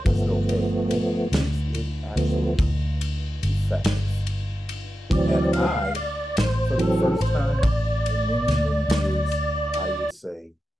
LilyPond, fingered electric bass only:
\new Staff \with { instrumentName = "Fingered electric bass" } { \clef bass \time 12/8 \key g \major \tempo 4. = 48 g,,4. d,4 d,8 d,4 g,,8 g,,4. | d,4. a,,4 a,,8 a,,4 d,8 d,4. | }